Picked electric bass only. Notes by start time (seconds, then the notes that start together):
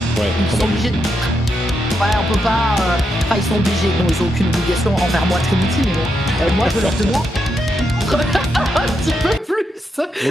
0.06 D#1
0.17 E1
0.51 D#1
0.60 F#1
0.75 D#1
0.95 D#1
1.06 A#1
1.27 D#1
1.47 B1
1.69 D#1
1.90 F#1
2.12 E1
2.34 A#1
2.54 C#2
2.77 B1
3.00 C#2
3.10 A1
3.21 D#1
3.32 D#1
3.43 D#1
3.53 D#1
3.65 E1
3.99 D#1
4.09 F#1
4.20 D#1
4.42 D#1
4.54 A#1
4.76 D#1
4.97 B1
5.20 D#1
5.41 F#1
5.65 E1
5.83 A#1
6.08 C#2
6.28 B1
6.49 C#2
6.60 A1
6.71 D#1
6.81 D#1
6.92 D#1
7.03 D#1
7.24 muted picked electric bass stroke
7.35 G#1
7.46 D#1
7.68 F#1
7.79 D#1
8.01 D#1
8.11 D#1
8.22 D#1
8.33 D#1
8.44 D#1
8.55 D#1
8.66 A#1
8.87 D#1
8.98 D#1
9.10 A1
9.32 G#1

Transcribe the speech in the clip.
Ouais, ils on sont obligés. Ouais, on peut pas. Enfin, ils sont obligés. Non, ils ont aucune obligation envers moi, Trinity, mais bon, moi, je leur demande petit peu plus.